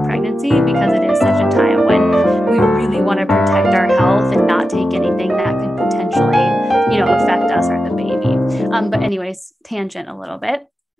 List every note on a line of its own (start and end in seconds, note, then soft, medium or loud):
0.00 0.10 D2 medium
0.14 0.39 A#3 medium
0.14 0.39 F4 medium
0.14 0.40 G4 medium
0.50 0.81 C2 medium
0.50 0.81 E3 medium
0.74 0.86 F5 medium
0.86 1.10 A#3 medium
0.86 1.10 C4 soft
0.86 1.10 D4 medium
0.86 1.11 E4 medium
0.86 1.09 E5 medium
1.09 1.21 D5 medium
1.20 1.51 G1 medium
1.20 1.51 G2 medium
1.20 1.43 E5 loud
1.42 1.55 G4 medium
1.55 1.79 A#3 medium
1.55 1.79 C4 medium
1.55 1.79 D4 medium
1.55 1.80 E4 medium
1.55 1.78 A#4 medium
1.78 1.89 D5 medium
1.89 2.19 F2 medium
1.89 2.19 A3 medium
1.89 2.12 D#5 medium
2.13 2.24 D5 loud
2.23 2.48 G3 medium
2.23 2.48 A3 medium
2.23 2.48 D#4 medium
2.23 2.48 F4 medium
2.23 2.47 C5 medium
2.47 2.58 A#4 medium
2.58 2.88 D2 medium
2.62 2.75 A4 loud
2.94 3.18 F#3 medium
2.94 3.18 C4 medium
2.94 3.18 D4 medium
3.29 3.59 G2 loud
3.29 3.51 E5 medium
3.52 3.63 D5 medium
3.64 3.88 G3 medium
3.64 3.88 A#3 medium
3.64 3.88 F4 medium
3.64 3.87 F5 loud
3.89 4.33 C5 loud
3.99 4.30 C2 medium
4.35 4.60 A3 medium
4.35 4.60 A#3 medium
4.35 4.60 C4 medium
4.35 4.60 D4 medium
4.35 4.60 E4 medium
4.35 4.65 D5 medium
4.72 5.03 F2 medium
4.72 5.03 A3 medium
4.95 5.07 F4 soft
4.95 5.07 D5 medium
5.04 5.32 G3 soft
5.04 5.33 A3 soft
5.04 5.29 D#4 soft
5.04 5.33 F4 medium
5.04 5.30 C5 medium
5.30 5.77 G4 medium
5.30 5.80 D#5 medium
5.45 5.75 C2 medium
5.78 6.04 G3 soft
5.78 6.04 A3 soft
5.78 6.04 D#4 soft
5.78 6.04 F4 medium
5.78 6.12 A4 medium
5.78 6.11 F5 medium
6.13 6.46 A#1 medium
6.13 6.45 D3 medium
6.13 6.37 A#4 medium
6.13 6.37 G5 medium
6.33 6.70 C5 medium
6.33 6.68 G#5 loud
6.50 6.74 G#3 medium
6.50 6.75 A#3 soft
6.50 6.74 C4 soft
6.50 6.74 D4 soft
6.70 7.05 A#4 medium
6.70 7.03 G5 loud
6.87 7.16 F1 medium
7.06 7.40 G#4 medium
7.06 7.39 F5 loud
7.19 7.43 G#3 medium
7.19 7.43 A#3 soft
7.19 7.44 C4 soft
7.19 7.44 D4 medium
7.41 7.86 A4 medium
7.41 7.85 F5 medium
7.55 7.85 F2 medium
7.55 7.84 A3 medium
7.90 8.13 G3 medium
7.90 8.13 A3 soft
7.90 8.12 D#4 medium
7.90 8.14 F4 medium
8.09 8.58 D#4 medium
8.09 8.76 C5 medium
8.24 8.53 C2 medium
8.24 8.54 C3 medium
8.59 8.83 G3 medium
8.59 8.83 A3 soft
8.59 8.83 D#4 soft
8.59 8.83 F4 medium
8.94 9.09 C2 medium